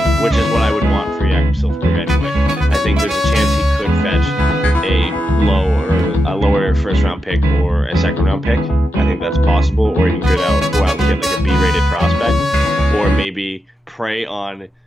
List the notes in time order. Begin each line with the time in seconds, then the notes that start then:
Already playing: B3 E4 G#4 E5
0.05 C#2 E3
0.18 C#3, muted fingered electric bass stroke
0.30 C#2 G#3 C#4 E4 B4 C#5
0.43 D#3 B3 C#4 E4 G#4 B4, muted fingered electric bass stroke
0.53 C#2 B3 E4 G#4
0.80 C#2 F#3 G#3 B3 C#4 E4 G#4 B4
0.85 G#4
1.05 B3 E4 G#4, muted fingered electric bass stroke
1.20 C#2 E3
1.31 D#3 G#3 C#4 E4 B4
1.57 C#2
1.68 B3 E4 B4
1.82 E2 F#3 G#3 C#4 E4 B4
1.95 E3, muted fingered electric bass stroke
2.07 C#2 E3 B3 B4
2.21 C#3 C#4 C#5, muted fingered electric bass stroke
2.34 C#2 G#3 C#4 E4 B4
2.46 D#3 B3 C#4 E4 G#4 C#5, muted fingered electric bass stroke
2.56 B3 B4
2.61 C#2
2.71 C#4 C#5
2.84 C#2 F#3 G#3 C#4 E4 B4
2.96 E4 B4 E5
3.00 C#4 E4
3.08 C#4 C#5, muted fingered electric bass stroke
3.24 C#2 E3
3.34 D#3 G#3 C#4 E4 B4 C#5
3.61 C#2
3.84 E2 G#3 B3 E4 B4
3.88 C#4 E4 G#4 B4
3.99 G#3, muted fingered electric bass stroke
4.12 C#2 E3
4.26 C#3, muted fingered electric bass stroke
4.37 C#2 E3 G#3 C#4 E4 B4
4.49 D#3 B3 E4 G#4 B4, muted fingered electric bass stroke
4.53 C#4
4.61 C#2 G#3 B3 E4 G#4
4.75 E3
4.87 C#2 F#3 G#3 B3 E4 G#4 B4, muted clean electric guitar stroke
5.02 E3 C#4 E4 B4
5.11 B3 E4 G#4
5.16 muted fingered electric bass stroke
5.29 C#2 E3
5.40 D#3 G#3 E4 B4
5.53 C#3
5.65 C#2
5.75 B3 E4 G#4
5.89 E2 F#3 G#3 C#4 E4 B4
6.04 E3, muted fingered electric bass stroke
6.14 C#2 E3
6.28 C#3, muted fingered electric bass stroke
6.41 C#2 G#3 C#4 E4 B4
6.54 D#3 B3 E4 G#4, muted fingered electric bass stroke
6.67 C#2
6.90 C#2 F#3 G#3 C#4 E4 B4
7.18 muted fingered electric bass stroke
7.30 C#2 E3
7.43 D#3 G#3 C#4 E4 B4
7.69 C#2
7.92 E2 F#3 G#3 B3 C#4 E4 G#4 B4
8.06 E3, muted fingered electric bass stroke
8.17 C#2 E3
8.32 C#3, muted fingered electric bass stroke
8.44 C#2 G#3 C#4 E4 B4
8.56 D#3 B3 E4 G#4, muted fingered electric bass stroke
8.68 C#2 B3 E4 G#4
8.94 C#2 F#3 G#3 B3 C#4 E4 G#4 B4
9.20 B3 E4 B4, muted fingered electric bass stroke
9.32 C#2 E3
9.44 D#3 G#3 C#4 E4
9.48 B4
9.72 C#2
9.84 B3 E4 G#4
9.96 E2 F#3 G#3 C#4 E4 B4
10.10 E3, muted fingered electric bass stroke
10.22 C#2 E3 B3 B4
10.36 C#4 C#5, muted fingered electric bass stroke
10.48 C#2 G#3 C#4 E4 B4
10.61 D#3 B3 C#4 E4 G#4 B4 C#5, muted fingered electric bass stroke
10.72 C#2 B3 B4
10.87 C#4 C#5
10.99 C#2 F#3 G#3 B3 C#4 E4 B4
11.13 C#4 E4 B4
11.22 C#4 C#5, muted fingered electric bass stroke
11.37 C#2 E3
11.47 D#3 G#3 B3 C#4 B4
11.52 E4
11.76 C#2
11.99 E2 F#3 G#3 B3 C#4 E4 C#5
12.03 G#4 B4
12.15 muted clean electric guitar stroke, muted fingered electric bass stroke
12.26 C#2 E3
12.40 C#3, muted fingered electric bass stroke
12.53 C#2 G#3 C#4 E4 B4, muted clean electric guitar stroke
12.65 D#3 B3 E4 G#4, muted fingered electric bass stroke
12.77 C#2 B3 E4 G#4
13.02 C#2 F#3 G#3 B3 C#4 E4 G#4
13.07 B4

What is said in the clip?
which is what I would want for Jakob Silfverberg anyway. I think there's a chance he could fetch a low or a lower first round pick or a second round pick. I think that's possible, or you can go out go out and get like a B rated prospect, or maybe prey on